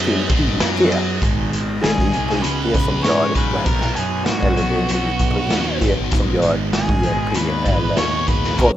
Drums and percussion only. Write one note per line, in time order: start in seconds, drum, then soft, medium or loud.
0.00 ride medium
0.00 shaker medium
0.29 kick loud
0.29 ride medium
0.29 shaker medium
0.60 snare loud
0.60 ride medium
0.60 shaker medium
0.76 snare soft
0.91 ride medium
0.91 shaker medium
1.22 kick medium
1.22 closed hi-hat medium
1.53 closed hi-hat medium
1.84 snare loud
1.84 closed hi-hat medium
1.98 kick medium
1.98 snare soft
2.13 closed hi-hat soft
2.29 snare soft
2.44 closed hi-hat medium
2.74 kick medium
2.74 closed hi-hat soft
3.04 snare medium
3.04 closed hi-hat medium
3.35 kick medium
3.35 closed hi-hat medium
3.66 kick loud
3.66 closed hi-hat medium
3.81 snare soft
3.96 closed hi-hat medium
4.26 snare loud
4.26 closed hi-hat medium
4.43 kick medium
4.57 closed hi-hat medium
4.89 closed hi-hat medium
5.19 kick medium
5.19 closed hi-hat medium
5.51 snare loud
5.51 closed hi-hat medium
5.81 kick medium
5.81 closed hi-hat medium
6.11 kick loud
6.11 closed hi-hat medium
6.42 closed hi-hat medium
6.73 snare loud
6.73 closed hi-hat medium
6.89 kick medium
7.03 closed hi-hat medium
7.34 closed hi-hat medium
7.65 kick medium
7.65 closed hi-hat soft
7.97 snare medium
7.97 closed hi-hat medium
8.28 kick medium
8.28 closed hi-hat soft
8.44 snare soft
8.58 kick loud
8.58 closed hi-hat medium